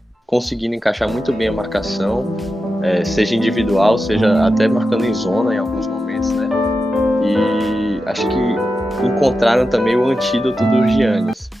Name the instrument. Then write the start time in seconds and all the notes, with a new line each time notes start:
grand piano
1.05 E2
1.45 E3
1.84 G3
2.24 E3
2.63 G3
3.02 E3
3.39 B3
3.77 E3
4.14 A2
4.53 C4
4.92 E4
5.33 C4
5.73 E4
6.13 C4
6.51 A4 D5
6.93 C4 C5
7.35 E2 B4
8.17 G3 E4 F#4 A4
8.57 B4
8.98 G3 E4 G4 F#5
9.78 B4
10.18 D5
10.57 A2 E5
11.28 G5